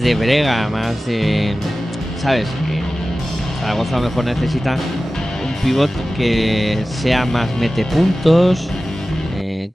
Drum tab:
CC |----------------|x---------------|----------------|
RD |x-x-x-x-x-x-----|----------------|----------------|
HH |----------------|----o---o---o---|o---o---o---o---|
SD |--------o---o---|--------o-------|---o----o-------|
T2 |--------------o-|----------------|----------------|
FT |---------------o|----------------|----------------|
BD |o-----o---o-----|oo--o-o---o---o-|o---o---o---o-o-|